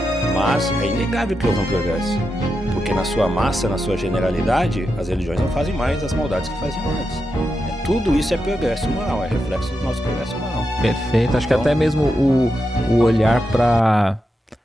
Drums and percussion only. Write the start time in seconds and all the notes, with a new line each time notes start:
0.22 taiko mid
0.71 taiko mid
1.44 taiko
2.18 taiko mid
2.67 taiko mid
3.40 taiko
4.14 taiko mid
4.63 taiko mid
4.88 taiko mid
5.12 taiko low
5.37 taiko
5.61 taiko low-mid
5.86 taiko low-mid
6.11 taiko
6.85 taiko
7.34 taiko
7.60 taiko low-mid
7.84 taiko low-mid
8.09 taiko
8.83 taiko
9.31 taiko
9.56 taiko low-mid
9.81 taiko low-mid
10.05 taiko
10.79 taiko
11.28 taiko
11.53 taiko low-mid
11.78 taiko low-mid
12.02 taiko
12.76 taiko
13.25 taiko
13.50 taiko low-mid
13.74 taiko low-mid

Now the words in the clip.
Mas é inegável que houve um progresso. Porque na sua massa, na sua generalidade, as religiões não fazem mais as maldades que faziam antes. É, tudo isso é progresso moral, é reflexo do nosso progresso moral. Perfeito. Acho então, que até mesmo o, o olhar para